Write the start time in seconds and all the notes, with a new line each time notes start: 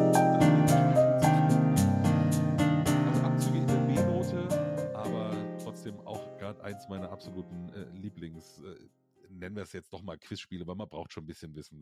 Already playing: C3 F3 G#3 D#4 G4 D5 D#5
0.14 G5, shaker
0.41 D#3 A#3 D4, shaker
0.68 C3 F5, shaker
0.95 D#5, shaker
1.22 D#3 A#3 D4 G5, shaker
1.49 C3 A#3, shaker
1.76 G2, shaker
2.04 D#3 A#3 D4, shaker
2.32 shaker
2.58 D#3 A#3 D4, shaker
2.86 C3 D#3 A#3 D4, shaker
3.13 C3 A#3, shaker
3.41 shaker
3.68 D#3 A#3 D4, shaker
3.95 G2 C5, shaker
4.23 shaker
4.50 D#3 A#3 D4 D5, shaker
4.77 C5, shaker
5.03 F3 G#3 D#4 G4, shaker
5.31 G#3 D#4 G4, shaker
5.60 shaker
5.87 shaker
6.14 C3 G#3 D#4 G4 D#5, shaker
6.42 shaker
6.70 F5, shaker
6.96 G#3 D#4 G4 D#5, shaker
7.23 F3 G#3 D#4, shaker
7.51 G#3 D#4 G4, shaker
7.79 shaker
8.05 F3 G#3 D#4, shaker
8.33 C3 G#3 D#4 G4, shaker
8.61 shaker
8.88 shaker
9.15 G#3 D#4 G4, shaker